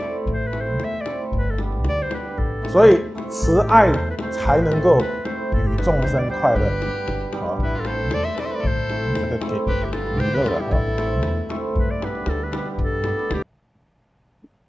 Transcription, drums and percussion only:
0.26 davul low
0.53 davul high
0.67 davul high
0.80 davul high
0.95 davul high
1.06 davul high
1.32 davul low
1.58 davul high
1.72 davul high
1.85 davul high
1.99 davul high
2.11 davul high
2.38 davul low
2.65 davul high
2.79 davul high
2.91 davul high
3.18 davul high
3.32 davul high
3.42 davul low
3.69 davul high
3.83 davul high
3.94 davul high
4.07 davul high
4.19 davul high
4.45 davul low
4.72 davul high
4.88 davul high
5.00 davul high
5.14 davul high
5.25 davul high
5.52 davul low
5.78 davul high
5.91 davul high
6.02 davul high
6.17 davul high
6.55 davul low
6.82 davul high
6.95 davul high
7.08 davul high
7.21 davul high
7.33 davul high
7.46 davul high
7.59 davul low
7.85 davul high
8.00 davul high
8.11 davul high
8.26 davul high
8.38 davul high
8.64 davul low
8.90 davul high
9.05 davul high
9.15 davul high
9.30 davul high
9.42 davul high
9.66 davul low
9.93 davul high
10.07 davul high
10.20 davul high
10.34 davul high
10.46 davul high
10.73 davul low
10.87 davul high
10.98 davul high
11.23 davul high
11.37 davul high
11.50 davul high
11.76 davul low
12.02 davul high
12.15 davul high
12.26 davul high
12.53 davul high
12.78 davul low
13.04 davul high
13.19 davul high
13.31 davul high

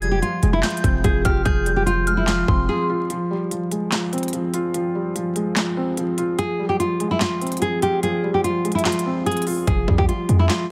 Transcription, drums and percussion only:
0.02 closed hi-hat
0.23 closed hi-hat
0.43 closed hi-hat
0.63 snare, clap, closed hi-hat
0.70 closed hi-hat
0.77 closed hi-hat
0.84 kick, closed hi-hat
1.04 kick, closed hi-hat
1.25 kick, closed hi-hat
1.46 kick, closed hi-hat
1.66 closed hi-hat
1.87 closed hi-hat
2.07 closed hi-hat
2.28 snare, clap, closed hi-hat
2.48 kick
3.10 closed hi-hat
3.51 closed hi-hat
3.71 closed hi-hat
3.92 snare, clap, closed hi-hat
4.13 closed hi-hat
4.18 closed hi-hat
4.23 closed hi-hat
4.28 closed hi-hat
4.33 closed hi-hat
4.54 closed hi-hat
4.74 closed hi-hat
5.16 closed hi-hat
5.36 closed hi-hat
5.56 snare, clap, closed hi-hat
5.97 closed hi-hat
6.18 closed hi-hat
6.39 closed hi-hat
6.80 closed hi-hat
7.00 closed hi-hat
7.21 snare, clap, closed hi-hat
7.41 closed hi-hat
7.47 closed hi-hat
7.52 closed hi-hat
7.57 closed hi-hat
7.62 closed hi-hat
7.82 closed hi-hat
8.03 closed hi-hat
8.44 closed hi-hat
8.65 closed hi-hat
8.72 closed hi-hat
8.79 closed hi-hat
8.85 snare, clap, closed hi-hat
8.92 closed hi-hat
8.99 closed hi-hat
9.26 closed hi-hat
9.32 closed hi-hat
9.37 closed hi-hat
9.42 closed hi-hat
9.47 open hi-hat
9.67 kick, closed hi-hat
9.88 kick
9.98 kick
10.09 closed hi-hat
10.29 closed hi-hat
10.50 snare, clap, closed hi-hat

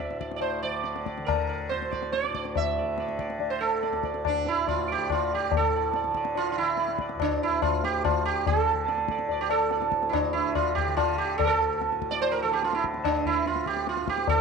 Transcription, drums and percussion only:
0.00 tabla te
0.10 tabla te
0.21 tabla ke
0.31 tabla te
0.41 tabla tin
0.84 tabla te
0.96 tabla te
1.06 tabla ke
1.18 tabla te
1.28 tabla na, tabla ge
1.72 tabla te
1.82 tabla te
1.93 tabla ke
2.03 tabla te
2.13 tabla te
2.24 tabla te
2.35 tabla ke
2.45 tabla te
2.56 tabla tin, tabla ge
2.98 tabla te
3.09 tabla te
3.19 tabla ke
3.30 tabla te
3.40 tabla tin
3.83 tabla te
3.93 tabla te
4.03 tabla ke
4.14 tabla te
4.25 tabla na, tabla ge
4.46 tabla te
4.68 tabla tin, tabla ge
5.10 tabla na, tabla ge
5.51 tabla tin, tabla ge
5.94 tabla te
6.04 tabla te
6.14 tabla ke
6.25 tabla te
6.35 tabla tin
6.77 tabla te
6.88 tabla te
6.99 tabla ke
7.09 tabla te
7.20 tabla na, tabla ge
7.62 tabla na, tabla ge
7.84 tabla te
8.05 tabla na, tabla ge
8.46 tabla tin, tabla ge
8.88 tabla te
8.98 tabla te
9.08 tabla ke
9.19 tabla te
9.29 tabla tin
9.50 tabla na
9.71 tabla te
9.82 tabla te
9.92 tabla ke
10.03 tabla te
10.13 tabla na, tabla ge
10.55 tabla na, tabla ge
10.77 tabla ge
10.97 tabla na, tabla ge
11.39 tabla tin, tabla ge
11.82 tabla te
11.92 tabla te
12.02 tabla ke
12.12 tabla te
12.23 tabla tin
12.63 tabla te
12.73 tabla te
12.84 tabla ke
12.94 tabla te
13.04 tabla na, tabla ge
13.25 tabla ge
13.46 tabla te
13.56 tabla te
13.66 tabla ke
13.77 tabla te
13.87 tabla te
13.97 tabla te
14.08 tabla ke
14.18 tabla te
14.27 tabla tin, tabla ge

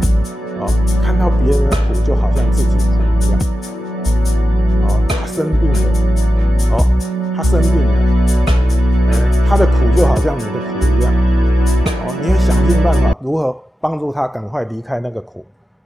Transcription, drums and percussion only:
0.03 kick, shaker
0.25 shaker
0.68 shaker
0.88 shaker
1.52 shaker
1.72 kick, cross-stick, shaker
1.94 shaker
2.36 shaker
2.57 shaker
2.79 shaker
3.21 shaker
3.40 kick, shaker
3.63 shaker
4.05 shaker
4.26 shaker
4.89 shaker
5.10 kick, cross-stick, shaker
5.32 shaker
5.75 shaker
5.94 shaker
6.17 shaker
6.59 shaker
6.79 kick, shaker
7.00 shaker
7.44 shaker
7.63 shaker
8.28 shaker
8.47 kick, cross-stick, shaker
8.70 shaker
9.13 shaker
9.32 shaker
9.56 shaker
9.97 shaker
10.16 kick, shaker
10.40 shaker
10.82 shaker
11.01 shaker
11.67 shaker
11.86 kick, cross-stick, shaker
12.08 shaker
12.50 shaker
12.70 shaker
12.93 shaker

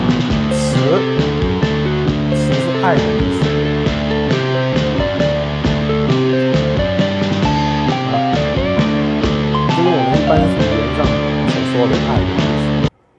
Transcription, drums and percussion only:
0.09 snare
0.19 snare
0.30 kick, snare, crash
0.75 snare, crash
1.19 snare, crash
1.42 kick
1.63 snare, crash
2.08 kick, snare, crash
2.52 snare, crash
2.97 snare, crash
3.20 kick
3.42 snare, crash
3.86 kick, snare, crash
4.31 snare, crash
4.76 snare, crash
4.98 kick
5.20 snare, crash
5.65 kick, snare, crash
6.10 snare, crash
6.54 snare, crash
6.77 kick
6.99 snare, crash
7.22 snare
7.31 snare
7.43 kick, snare, crash
7.89 snare, crash
8.33 snare, crash
8.57 kick
8.79 snare, crash
9.23 kick, snare, crash
9.69 snare, crash
10.14 snare, crash
10.37 kick
10.60 snare, crash
11.04 kick, snare, crash
11.48 snare, crash
11.93 snare, crash
12.16 kick
12.39 snare, crash
12.84 kick, snare, crash

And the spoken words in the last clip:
慈慈是爱的意思啊，就是我们一般语言上所说的爱的意思。